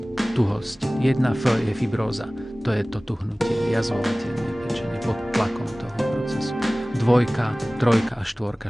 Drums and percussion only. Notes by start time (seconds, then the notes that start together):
0.19 snare, clap, closed hi-hat
0.83 kick, closed hi-hat
1.47 snare, clap, closed hi-hat
1.79 closed hi-hat
3.41 kick, closed hi-hat, crash
3.73 shaker
4.05 snare, clap, closed hi-hat
4.37 kick, shaker
4.70 kick, closed hi-hat
5.02 kick, closed hi-hat, shaker
5.35 snare, clap, closed hi-hat
5.67 shaker
5.99 kick, closed hi-hat
6.31 shaker
6.63 snare, clap, closed hi-hat
6.95 shaker
7.28 kick, closed hi-hat
7.60 kick, closed hi-hat, shaker
7.93 snare, clap, closed hi-hat